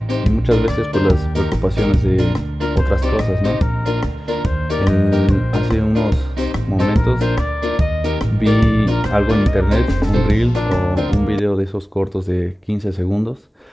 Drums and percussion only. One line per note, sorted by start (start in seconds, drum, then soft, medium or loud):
0.10 closed hi-hat loud
0.26 kick loud
0.26 closed hi-hat medium
0.51 cross-stick medium
0.51 closed hi-hat loud
0.68 cross-stick medium
0.68 closed hi-hat medium
0.93 closed hi-hat medium
1.10 kick loud
1.10 closed hi-hat medium
1.35 closed hi-hat loud
1.51 cross-stick loud
1.51 closed hi-hat medium
1.78 closed hi-hat loud
1.94 kick loud
1.94 closed hi-hat medium
2.18 closed hi-hat loud
2.35 cross-stick loud
2.35 closed hi-hat medium
2.61 closed hi-hat medium
2.77 kick loud
2.77 closed hi-hat medium
3.02 closed hi-hat loud
3.19 cross-stick loud
3.19 closed hi-hat medium
3.45 closed hi-hat loud
3.61 kick loud
3.61 closed hi-hat medium
3.86 closed hi-hat loud
4.02 cross-stick loud
4.02 closed hi-hat medium
4.28 closed hi-hat medium
4.45 kick loud
4.45 closed hi-hat medium
4.70 closed hi-hat loud
4.86 cross-stick loud
4.86 closed hi-hat medium
5.13 closed hi-hat loud
5.29 kick loud
5.29 closed hi-hat medium
5.54 closed hi-hat loud
5.70 cross-stick loud
5.70 closed hi-hat medium
5.96 closed hi-hat medium
6.12 kick loud
6.12 closed hi-hat medium
6.37 closed hi-hat loud
6.54 cross-stick loud
6.54 closed hi-hat medium
6.80 closed hi-hat medium
6.96 kick loud
6.96 closed hi-hat medium
7.21 cross-stick medium
7.21 closed hi-hat loud
7.37 cross-stick loud
7.37 closed hi-hat medium
7.63 closed hi-hat medium
7.79 kick loud
7.79 closed hi-hat medium
8.04 closed hi-hat loud
8.21 cross-stick loud
8.21 closed hi-hat medium
8.47 closed hi-hat loud
8.62 kick loud
8.62 closed hi-hat medium
8.87 closed hi-hat loud
9.04 cross-stick loud
9.04 closed hi-hat medium
9.30 closed hi-hat medium
9.46 kick loud
9.46 closed hi-hat medium
9.71 closed hi-hat loud
9.88 snare medium
10.02 snare medium
10.16 floor tom loud
10.30 kick loud
10.30 crash loud
10.55 cross-stick medium
10.55 closed hi-hat loud
10.71 cross-stick loud
10.71 closed hi-hat medium
10.97 closed hi-hat medium
11.13 kick loud
11.13 closed hi-hat medium